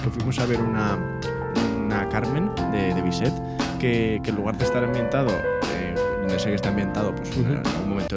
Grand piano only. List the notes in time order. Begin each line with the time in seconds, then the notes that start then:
Already playing: A3 C4 F4 C5
0.54 G3 A3 E4 A4
0.90 C5
1.24 A#4
1.42 A4
1.56 G3 A#3 C#4 A#4
1.91 G4
2.25 A4
2.57 F3 C4 E4 F4
2.92 A4
3.59 F3 C4 E4
4.61 B2 G#3 F4 B4
4.88 C#5
4.94 D5
5.27 C5
5.44 B4
5.62 G#3 F4 B4 C5
5.96 B4
6.24 C#5
6.29 D5
6.63 F3 A#3 D4 C5
6.97 A#4
7.65 E3 A#3 D4
8.01 D5